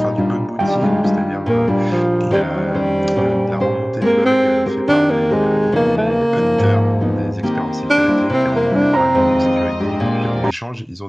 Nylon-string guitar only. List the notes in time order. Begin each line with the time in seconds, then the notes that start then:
Already playing: A#2 G3 F4
0.18 G3 D4 F4
0.60 D#3 G3 D4 F4
0.82 G3 D4 F4
1.04 G3 D4 F4
1.46 A#2
1.68 G3 D4 F4
2.31 D#3 C#4 G4 C5
2.74 C#4 G4 C5
3.16 A#2 C#4 G4 C5
3.60 C#4 G4 C5
4.01 G#3 C4 G4 A#4
4.66 C4 G4 A#4
4.88 D#3
5.30 C4 G4 A#4
5.72 C#3 F3 B3 D#4
6.37 F3 D#4
6.58 G#2
7.01 F3 B3 D#4
7.43 D#3 A#3 C4 G4
8.07 G3 A#3 E4
8.30 C3
8.72 G3 A#3 E4
9.15 F2 D#3 G#3 C4
9.80 G#3 D4 G4
10.00 A#2
10.43 G#3 D4 G4